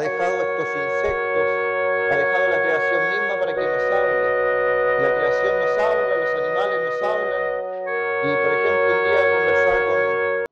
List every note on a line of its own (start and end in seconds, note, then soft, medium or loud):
0.05 3.52 F#3 soft
0.05 3.57 A#4 soft
0.05 3.52 C#5 soft
3.56 6.70 F#3 soft
3.56 7.60 B4 soft
3.56 7.57 D#5 soft
7.01 10.46 F#3 soft
7.87 10.46 A#4 soft
7.87 10.46 C#5 soft